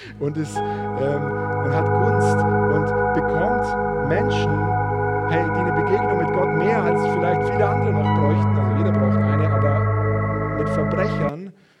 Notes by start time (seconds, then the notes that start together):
0.04 G#1 G#2 G#4 B4 F#5
0.55 G#4 G#5
3.82 G#1 G#2 G#4 B4 F#5
7.58 G#1 G#2 A4 C#5 E5
8.05 B5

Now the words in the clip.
und, ist, ähm, und hat Gunst und bekommt Menschen, hey, die eine Begegnung mit Gott mehr als vielleicht viele andere noch bräuchten, also jeder braucht eine, aber mit Verbrechern,